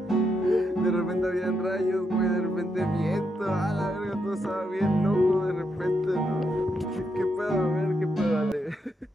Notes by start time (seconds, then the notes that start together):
0.08 F#3 A3 C#4 F#4 G#4
0.42 C#4 F#4 G#4
0.75 F#3 A3 C#4 F#4 G#4
1.09 C#4 F#4 G#4
1.42 A3 C#4 F#4 G#4
1.76 C#4 F#4 G#4
2.10 F#3 A3 C#4 F#4 G#4
2.77 G#2 D#3 G#3 D#4 G#4 A#4
3.11 G#3 D#4 G#4 A#4
3.45 G#2 D#3 G#3 D#4 G#4 A#4
3.78 G#3 D#4 G#4 A#4
4.12 G#3 D#4 G#4 A#4
4.45 G#3 D#4 G#4 A#4
4.80 G#2 D#3 G#3 D#4 G#4 A#4
5.13 D#3 A#3 D#4 F#4 A#4
5.80 D#4 F#4 A#4
6.14 D#3 A#3 D#4 F#4 A#4
6.48 D#4 F#4 A#4
6.81 A#3 D#4 F#4 A#4
7.14 D#4 F#4 A#4
7.49 D#3 A#3 D#4 F#4 A#4
8.16 C#3 G#3 C#4 D#4 C#5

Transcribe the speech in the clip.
De repente habían rayos, güey, de repente viento, a la verga, todo estaba bien loco de repente, ¿no? ¿Qué, qué pedo? A ver, qué pedo, Ale?